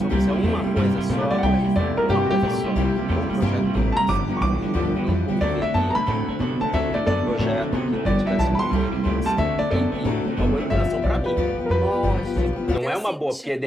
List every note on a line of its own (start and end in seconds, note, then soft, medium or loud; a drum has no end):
0.00 0.10 B3 medium
0.00 0.11 F4 medium
0.00 0.10 G4 medium
0.10 0.28 C2 medium
0.10 0.31 C3 medium
0.10 0.29 C3 medium
0.10 0.32 G3 medium
0.10 0.30 G3 medium
0.10 0.32 A#3 medium
0.10 0.31 E4 medium
0.10 0.30 G4 loud
0.31 0.42 C3 medium
0.31 0.43 G3 medium
0.31 0.43 A#3 medium
0.31 0.44 E4 medium
0.31 0.44 G4 medium
0.31 muted upright bass stroke medium
0.43 0.61 E2 medium
0.43 0.63 C3 medium
0.43 0.64 G3 medium
0.43 0.63 A3 loud
0.43 0.65 A#3 medium
0.43 0.64 E4 medium
0.43 0.62 G4 medium
0.64 0.75 C3 medium
0.64 0.76 G3 medium
0.64 0.76 A#3 soft
0.64 0.77 E4 soft
0.64 0.77 G4 medium
0.64 muted upright bass stroke medium
0.76 0.94 G2 medium
0.76 0.98 C3 medium
0.76 0.96 C3 medium
0.76 0.98 G3 medium
0.76 0.96 G3 loud
0.76 0.98 A#3 loud
0.76 0.98 E4 medium
0.76 0.96 G4 loud
0.97 1.08 C3 medium
0.97 1.09 G3 medium
0.97 1.09 A#3 soft
0.97 1.10 E4 medium
0.97 1.10 G4 medium
0.97 muted upright bass stroke medium
1.09 1.27 A#2 medium
1.09 1.29 C3 medium
1.09 1.31 G3 medium
1.09 1.29 A3 medium
1.09 1.31 A#3 medium
1.09 1.31 E4 medium
1.09 1.29 G4 medium
1.30 1.41 C3 medium
1.30 1.42 G3 medium
1.30 1.43 A#3 soft
1.30 1.43 E4 medium
1.30 1.43 G4 medium
1.30 1.43 D5 loud
1.30 muted upright bass stroke medium
1.39 1.42 F#5 medium
1.43 1.60 C2 medium
1.43 1.62 C3 medium
1.43 1.64 C3 medium
1.43 1.62 G3 medium
1.43 1.64 G3 medium
1.43 1.65 A#3 medium
1.43 1.64 E4 medium
1.43 1.62 G4 medium
1.43 1.75 G5 loud
1.63 1.75 C3 medium
1.63 1.75 G3 medium
1.63 1.75 A#3 soft
1.63 1.76 E4 medium
1.63 1.76 G4 medium
1.63 muted upright bass stroke medium
1.75 1.93 E2 medium
1.75 1.95 C3 medium
1.75 1.97 G3 medium
1.75 1.96 A3 loud
1.75 1.97 A#3 medium
1.75 1.96 E4 medium
1.75 1.95 G4 medium
1.75 1.96 D5 loud
1.96 2.08 C3 medium
1.96 2.09 G3 medium
1.96 2.09 A#3 soft
1.96 2.09 E4 soft
1.96 2.09 G4 medium
1.96 2.09 A#4 loud
1.96 muted upright bass stroke medium
2.09 2.26 G2 medium
2.09 2.30 C3 medium
2.09 2.29 C3 medium
2.09 2.30 G3 medium
2.09 2.29 G3 medium
2.09 2.31 A#3 medium
2.09 2.30 E4 medium
2.09 2.29 G4 loud
2.09 2.28 G4 medium
2.26 2.28 F#4 medium
2.26 2.42 G4 medium
2.30 2.42 C3 medium
2.30 2.42 G3 medium
2.30 2.42 A#3 soft
2.30 2.43 E4 medium
2.30 3.27 G4 loud
2.30 muted upright bass stroke medium
2.42 2.60 A#2 medium
2.42 2.62 C3 medium
2.42 2.63 G3 medium
2.42 2.62 A3 loud
2.42 2.64 A#3 medium
2.42 2.64 E4 medium
2.42 2.62 G4 medium
2.63 2.75 C3 medium
2.63 2.75 G3 medium
2.63 2.75 A#3 soft
2.63 2.76 E4 medium
2.63 2.76 G4 medium
2.63 muted upright bass stroke medium
2.76 2.93 C2 medium
2.76 2.97 C3 medium
2.76 2.95 C3 medium
2.76 2.97 G3 loud
2.76 2.95 G3 loud
2.76 2.97 A#3 loud
2.76 2.97 E4 loud
2.76 2.95 G4 loud
2.96 3.08 C3 medium
2.96 3.08 G3 medium
2.96 3.08 A#3 medium
2.96 3.09 E4 medium
2.96 3.09 G4 medium
2.96 muted upright bass stroke medium
3.08 3.26 E2 medium
3.08 3.28 C3 medium
3.08 3.29 G3 medium
3.08 3.28 A3 loud
3.08 3.30 A#3 medium
3.08 3.29 E4 medium
3.08 3.27 G4 medium
3.29 3.41 C3 medium
3.29 3.41 G3 medium
3.29 3.41 A#3 medium
3.29 3.41 E4 medium
3.29 3.41 G4 medium
3.29 muted upright bass stroke medium
3.40 3.59 G2 medium
3.40 3.62 C3 loud
3.40 3.61 C3 medium
3.40 3.63 G3 loud
3.40 3.61 G3 loud
3.40 3.63 A#3 loud
3.40 3.62 E4 loud
3.40 3.60 G4 loud
3.61 3.74 C3 medium
3.61 3.74 G3 medium
3.61 3.74 A#3 soft
3.61 3.74 E4 medium
3.61 3.74 G4 medium
3.61 muted upright bass stroke medium
3.74 3.92 A1 loud
3.74 3.94 C3 medium
3.74 3.95 G3 medium
3.74 3.94 A3 medium
3.74 3.96 A#3 medium
3.74 3.95 E4 medium
3.74 3.94 G4 medium
3.92 4.07 C3 medium
3.92 4.08 G4 medium
3.92 3.94 A5 medium
3.92 muted upright bass stroke medium
3.96 4.07 G3 medium
3.96 4.08 A#3 soft
3.96 4.09 E4 medium
3.96 4.08 A#5 loud
4.07 4.25 G1 medium
4.07 4.29 G2 medium
4.07 4.27 G2 medium
4.07 4.29 D3 medium
4.07 4.27 D3 medium
4.07 4.29 F3 medium
4.07 4.29 B3 medium
4.07 4.28 D4 medium
4.07 4.26 G4 medium
4.07 4.40 D6 loud
4.28 4.40 G2 medium
4.28 4.40 D3 medium
4.28 4.39 F3 soft
4.28 4.41 B3 medium
4.28 4.41 D4 medium
4.28 4.41 G4 medium
4.28 muted upright bass stroke medium
4.37 4.58 B1 medium
4.37 4.60 G2 medium
4.37 4.62 F3 medium
4.37 4.40 C#6 medium
4.41 4.60 E3 medium
4.41 4.62 B3 medium
4.41 4.61 D4 medium
4.41 4.60 G4 medium
4.41 5.06 D6 loud
4.61 4.73 G2 medium
4.61 4.73 D3 medium
4.61 4.73 F3 soft
4.61 4.73 B3 soft
4.61 4.74 D4 medium
4.61 4.74 G4 medium
4.61 muted upright bass stroke medium
4.74 4.92 D2 medium
4.74 4.95 G2 medium
4.74 4.93 G2 medium
4.74 4.95 D3 medium
4.74 4.94 D3 medium
4.74 4.95 F3 medium
4.74 4.95 B3 medium
4.74 4.94 D4 medium
4.74 4.93 G4 medium
4.95 5.07 G2 medium
4.95 5.07 D3 medium
4.95 5.05 F3 medium
4.95 5.07 B3 soft
4.95 5.08 D4 medium
4.95 5.07 G4 medium
4.95 muted upright bass stroke medium
5.07 5.25 F2 medium
5.07 5.27 G2 medium
5.07 5.27 E3 medium
5.07 5.28 F3 medium
5.07 5.29 B3 medium
5.07 5.28 D4 medium
5.07 5.27 G4 medium
5.28 5.40 G2 medium
5.28 5.40 D3 medium
5.28 5.41 F3 medium
5.28 5.41 B3 medium
5.28 5.41 D4 medium
5.28 5.41 G4 medium
5.28 muted upright bass stroke medium
5.40 5.58 D2 medium
5.40 5.61 D3 medium
5.40 5.60 D3 medium
5.40 5.62 F#3 medium
5.40 5.60 A3 medium
5.40 5.62 C4 medium
5.40 5.61 D4 medium
5.40 5.60 A4 medium
5.40 5.61 D5 loud
5.61 5.73 D3 medium
5.61 5.73 A3 medium
5.61 5.74 C4 soft
5.61 5.74 D4 medium
5.61 5.74 A4 medium
5.61 5.74 E5 loud
5.61 muted upright bass stroke medium
5.73 5.91 F#2 medium
5.73 5.93 D3 medium
5.73 5.95 F#3 medium
5.73 5.93 B3 medium
5.73 5.95 C4 medium
5.73 5.95 D4 medium
5.73 5.93 A4 medium
5.73 5.94 A5 loud
5.90 6.07 A4 medium
5.90 5.92 A#5 medium
5.95 6.06 D3 medium
5.95 6.06 A3 medium
5.95 6.06 C4 soft
5.95 6.06 D4 medium
5.95 6.59 B5 loud
5.95 muted upright bass stroke medium
6.06 6.24 A2 loud
6.06 6.27 D3 medium
6.06 6.26 D3 medium
6.06 6.28 F#3 medium
6.06 6.26 A3 loud
6.06 6.28 C4 medium
6.06 6.28 D4 medium
6.06 6.26 A4 medium
6.28 6.39 D3 medium
6.28 6.39 A3 medium
6.28 6.39 C4 soft
6.28 6.40 D4 soft
6.28 6.40 A4 medium
6.28 muted upright bass stroke medium
6.39 6.57 C3 medium
6.39 6.59 D3 medium
6.39 6.60 F#3 medium
6.39 6.59 B3 medium
6.39 6.61 C4 medium
6.39 6.60 D4 medium
6.39 6.59 A4 medium
6.60 6.72 D3 medium
6.60 6.72 A3 medium
6.60 6.73 C4 medium
6.60 6.73 D4 soft
6.60 6.73 A4 medium
6.60 6.73 A5 loud
6.60 muted upright bass stroke medium
6.73 6.90 D2 medium
6.73 6.94 D3 medium
6.73 6.92 D3 medium
6.73 6.94 F#3 medium
6.73 6.92 A3 medium
6.73 6.94 C4 medium
6.73 6.93 D4 medium
6.73 6.91 A4 medium
6.73 6.94 E5 loud
6.92 7.05 D3 medium
6.92 7.06 A3 medium
6.92 7.05 C4 soft
6.92 7.06 D4 medium
6.92 7.05 A4 medium
6.92 7.06 D5 medium
6.92 muted upright bass stroke medium
7.05 7.24 F#2 medium
7.05 7.25 D3 medium
7.05 7.27 F#3 medium
7.05 7.25 B3 medium
7.05 7.27 C4 medium
7.05 7.27 D4 medium
7.05 7.69 A4 loud
7.05 7.25 A4 medium
7.05 7.71 D5 loud
7.26 7.38 D3 medium
7.26 7.38 A3 medium
7.26 7.40 C4 soft
7.26 7.40 D4 medium
7.26 7.39 A4 medium
7.26 muted upright bass stroke medium
7.39 7.56 A2 medium
7.39 7.58 D3 medium
7.39 7.60 D3 medium
7.39 7.61 F#3 medium
7.39 7.58 A3 loud
7.39 7.61 C4 medium
7.39 7.61 D4 medium
7.39 7.59 A4 loud
7.60 7.71 D3 medium
7.60 7.71 A3 medium
7.60 7.72 C4 medium
7.60 7.73 D4 medium
7.60 7.73 A4 medium
7.60 muted upright bass stroke medium
7.72 7.90 C3 medium
7.72 7.91 D3 medium
7.72 7.93 F#3 medium
7.72 7.91 B3 medium
7.72 7.94 C4 medium
7.72 7.93 D4 medium
7.72 7.92 A4 medium
7.93 8.04 D3 medium
7.93 8.04 A3 medium
7.93 8.06 C4 medium
7.93 8.06 D4 medium
7.93 8.06 A4 medium
7.93 muted upright bass stroke medium
8.05 8.22 G1 loud
8.05 8.24 G2 medium
8.05 8.26 G2 medium
8.05 8.24 D3 medium
8.05 8.27 D3 medium
8.05 8.27 F3 medium
8.05 8.27 B3 medium
8.05 8.27 D4 medium
8.05 8.26 G4 loud
8.05 8.26 D5 loud
8.26 8.37 G2 medium
8.26 8.37 D3 medium
8.26 8.38 B3 medium
8.26 8.40 D4 medium
8.26 8.39 G4 medium
8.26 8.39 E5 medium
8.26 muted upright bass stroke medium
8.30 8.38 F3 medium
8.38 8.56 B1 medium
8.38 8.57 G2 medium
8.38 8.57 E3 loud
8.38 8.60 F3 medium
8.38 8.60 B3 medium
8.38 8.59 D4 medium
8.38 8.58 G4 medium
8.38 8.59 A5 medium
8.55 8.70 G2 medium
8.55 8.70 D3 medium
8.55 8.57 B5 medium
8.59 8.73 F3 soft
8.59 8.73 B3 soft
8.59 8.72 D4 medium
8.59 8.72 G4 medium
8.59 9.24 C6 loud
8.59 muted upright bass stroke medium
8.70 8.89 C2 medium
8.70 8.90 C3 medium
8.70 8.93 C3 medium
8.70 8.90 G3 loud
8.70 8.93 G3 medium
8.70 8.94 A#3 medium
8.70 8.93 E4 medium
8.70 8.91 G4 medium
8.92 9.03 C3 medium
8.92 9.04 G3 medium
8.92 9.04 A#3 soft
8.92 9.05 E4 soft
8.92 9.05 G4 medium
8.92 muted upright bass stroke medium
9.04 9.22 C#2 medium
9.04 9.23 C3 medium
9.04 9.25 G3 medium
9.04 9.24 A3 loud
9.04 9.26 A#3 medium
9.04 9.26 E4 medium
9.04 9.24 G4 medium
9.25 9.36 C3 medium
9.25 9.37 G3 medium
9.25 9.38 A#3 soft
9.25 9.38 E4 soft
9.25 9.38 G4 medium
9.25 9.38 A5 loud
9.25 muted upright bass stroke medium
9.37 9.55 D2 loud
9.37 9.59 D3 medium
9.37 9.57 D3 medium
9.37 9.59 F#3 medium
9.37 9.57 A3 medium
9.37 9.59 C4 medium
9.37 9.59 D4 medium
9.37 9.57 A4 medium
9.37 9.59 E5 loud
9.59 9.70 D3 medium
9.59 9.70 A3 medium
9.59 9.71 C4 soft
9.59 9.72 D4 medium
9.59 9.71 A4 medium
9.59 9.70 D5 loud
9.59 muted upright bass stroke medium
9.71 9.89 F#2 medium
9.71 9.90 D3 medium
9.71 9.92 F#3 medium
9.71 9.90 B3 loud
9.71 9.93 C4 medium
9.71 9.93 D4 medium
9.71 10.33 A4 medium
9.71 9.91 A4 medium
9.71 10.36 D5 loud
9.92 10.03 D3 medium
9.92 10.03 A3 medium
9.92 10.04 C4 soft
9.92 10.05 D4 soft
9.92 10.05 A4 medium
9.92 muted upright bass stroke medium
10.04 10.22 A2 medium
10.04 10.23 D3 medium
10.04 10.25 D3 medium
10.04 10.26 F#3 medium
10.04 10.23 A3 loud
10.04 10.26 C4 medium
10.04 10.25 D4 medium
10.04 10.23 A4 medium
10.24 10.36 D3 medium
10.24 10.36 A3 medium
10.24 10.37 C4 medium
10.24 10.38 D4 medium
10.24 10.37 A4 medium
10.24 muted upright bass stroke medium
10.37 10.55 F#1 medium
10.37 10.56 D3 medium
10.37 10.58 F#3 medium
10.37 10.56 B3 medium
10.37 10.59 C4 medium
10.37 10.58 D4 medium
10.37 10.56 A4 medium
10.57 10.70 D3 medium
10.57 10.70 A3 medium
10.57 10.71 C4 medium
10.57 10.71 D4 medium
10.57 10.70 A4 medium
10.57 muted upright bass stroke medium
10.70 10.88 G1 medium
10.70 10.91 G2 medium
10.70 10.91 D3 medium
10.70 10.92 F3 medium
10.70 10.92 B3 medium
10.70 10.91 F4 medium
10.70 10.90 G4 medium
10.70 11.03 E5 loud
10.91 11.01 F3 soft
10.91 11.02 B3 soft
10.91 11.03 F4 medium
10.91 11.04 G4 medium
10.91 muted upright bass stroke medium
11.02 11.21 B1 medium
11.02 11.24 F3 medium
11.02 11.25 B3 medium
11.02 11.24 F4 medium
11.02 11.23 G4 medium
11.02 11.24 D5 medium
11.24 11.36 F3 soft
11.24 11.37 B3 soft
11.24 11.37 F4 soft
11.24 11.37 G4 medium
11.24 11.69 B4 medium
11.24 muted upright bass stroke medium
11.36 11.54 D2 medium
11.36 11.58 G2 medium
11.36 11.58 D3 medium
11.36 11.58 F3 medium
11.36 11.59 B3 medium
11.36 11.58 F4 medium
11.36 11.57 G4 medium
11.58 11.68 F3 soft
11.58 11.69 B3 medium
11.58 11.70 F4 medium
11.58 11.70 G4 medium
11.58 muted upright bass stroke medium
11.66 11.91 F3 medium
11.66 11.69 A#4 medium
11.70 11.87 F2 medium
11.70 11.91 B3 medium
11.70 11.91 F4 medium
11.70 11.90 G4 medium
11.70 12.67 B4 loud
11.91 12.03 F3 soft
11.91 12.03 B3 soft
11.91 12.04 F4 medium
11.91 12.03 G4 medium
11.91 muted upright bass stroke medium
12.03 12.20 G1 medium
12.03 12.24 G2 medium
12.03 12.24 D3 medium
12.03 12.25 F3 medium
12.03 12.25 B3 medium
12.03 12.24 F4 medium
12.03 12.22 G4 medium
12.24 12.34 F3 medium
12.24 12.35 B3 medium
12.24 12.36 F4 medium
12.24 12.36 G4 medium
12.24 muted upright bass stroke medium
12.35 12.53 B1 medium
12.35 12.57 F3 medium
12.35 12.57 B3 medium
12.35 12.56 F4 medium
12.35 12.55 G4 medium
12.56 12.68 F3 medium
12.56 12.68 B3 medium
12.56 12.68 F4 medium
12.56 12.69 G4 medium
12.56 muted upright bass stroke medium
12.68 12.78 D2 medium
12.68 12.78 G2 medium
12.68 12.78 D3 medium
12.68 12.78 F3 loud
12.68 12.78 B3 loud
12.68 12.78 F4 loud
12.68 12.78 G4 loud